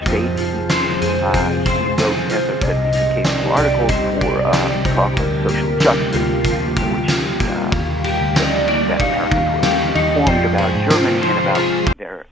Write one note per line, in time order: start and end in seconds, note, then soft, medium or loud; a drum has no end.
0.00 0.12 A#3 medium
0.00 0.12 D#4 soft
0.00 0.12 G4 medium
0.06 0.98 F2 medium
0.06 2.59 C3 medium
0.06 2.59 F3 medium
0.06 2.61 F3 medium
0.06 2.59 G#3 medium
0.06 2.59 F4 medium
0.06 2.59 G#4 medium
0.06 1.94 C5 loud
0.06 kick medium
0.06 closed hi-hat medium
0.37 2.29 F4 medium
0.37 closed hi-hat soft
0.69 1.65 C5 medium
0.69 snare loud
0.69 closed hi-hat medium
1.02 1.32 F2 loud
1.02 1.97 G#4 medium
1.02 closed hi-hat soft
1.34 2.26 F2 medium
1.34 3.88 C4 medium
1.34 kick medium
1.34 closed hi-hat medium
1.66 4.21 C5 medium
1.66 kick medium
1.66 closed hi-hat soft
1.98 2.68 G#4 medium
1.98 2.63 C5 loud
1.98 snare medium
1.98 closed hi-hat medium
2.29 2.68 F4 soft
2.29 closed hi-hat soft
2.60 3.53 C2 medium
2.60 7.68 C3 medium
2.60 5.17 C3 medium
2.60 7.68 G3 medium
2.60 5.14 C4 medium
2.60 5.14 D#4 medium
2.60 7.68 G4 medium
2.60 3.26 D#5 loud
2.60 kick medium
2.60 closed hi-hat medium
2.92 4.84 D#4 soft
2.92 closed hi-hat soft
3.24 3.90 D5 loud
3.24 snare loud
3.24 closed hi-hat medium
3.56 4.18 C2 medium
3.56 4.52 G4 medium
3.56 closed hi-hat soft
3.89 5.23 C4 medium
3.89 4.23 D#5 loud
3.89 kick medium
3.89 closed hi-hat medium
4.21 4.82 C2 medium
4.21 7.71 D5 medium
4.21 4.87 D5 medium
4.21 kick medium
4.21 closed hi-hat soft
4.53 5.81 G4 medium
4.53 snare medium
4.53 closed hi-hat medium
4.85 5.16 C2 medium
4.85 5.23 D#4 soft
4.85 5.17 C5 medium
4.85 kick medium
4.85 closed hi-hat soft
5.17 6.09 D2 medium
5.17 8.39 D3 medium
5.17 7.69 A#3 medium
5.17 7.70 F4 medium
5.17 7.36 A#4 medium
5.17 kick loud
5.17 closed hi-hat medium
5.49 7.40 A#3 medium
5.49 closed hi-hat soft
5.80 6.76 G4 medium
5.80 snare loud
5.80 closed hi-hat medium
6.12 6.44 D2 medium
6.12 7.08 F4 medium
6.12 closed hi-hat soft
6.44 7.36 D2 medium
6.44 7.79 F3 medium
6.44 kick medium
6.44 closed hi-hat medium
6.76 8.04 G4 medium
6.76 kick medium
6.76 closed hi-hat soft
7.08 7.79 F4 soft
7.08 snare medium
7.08 closed hi-hat medium
7.40 10.62 A#3 soft
7.40 kick medium
7.40 closed hi-hat soft
7.72 8.18 D#2 medium
7.72 10.25 G3 medium
7.72 10.25 A#3 medium
7.72 10.25 D#4 medium
7.72 10.25 G4 medium
7.72 8.62 F5 medium
7.72 kick loud
7.72 ride medium
8.04 9.62 G4 medium
8.04 ride soft
8.21 9.28 D2 medium
8.36 8.98 D#4 medium
8.36 9.02 D5 medium
8.36 snare loud
8.36 ride medium
8.36 tambourine medium
8.68 9.32 D5 medium
8.68 ride soft
8.99 9.94 D#4 medium
8.99 9.96 F5 loud
8.99 kick medium
8.99 ride medium
9.32 9.92 D#2 loud
9.32 kick medium
9.32 ride soft
9.63 10.34 G4 medium
9.63 snare loud
9.63 ride medium
9.63 tambourine medium
9.95 10.26 D#2 medium
9.95 10.34 D#4 medium
9.95 10.28 D#5 loud
9.95 ride soft
10.25 10.73 F2 loud
10.25 11.93 C3 medium
10.25 11.93 F3 medium
10.25 11.93 G#3 medium
10.25 11.93 F4 medium
10.25 11.93 G#4 medium
10.25 10.61 D5 loud
10.25 11.17 G5 medium
10.25 kick medium
10.25 ride soft
10.58 11.93 G#4 medium
10.58 11.87 C5 medium
10.58 ride soft
10.75 11.83 G#2 medium
10.90 11.53 F4 medium
10.90 snare loud
10.90 ride soft
10.90 tambourine medium
11.22 11.86 C5 medium
11.22 ride soft
11.54 11.93 F4 medium
11.54 ride medium
11.87 11.93 F2 medium
11.87 11.93 C5 medium
11.87 kick loud
11.87 ride soft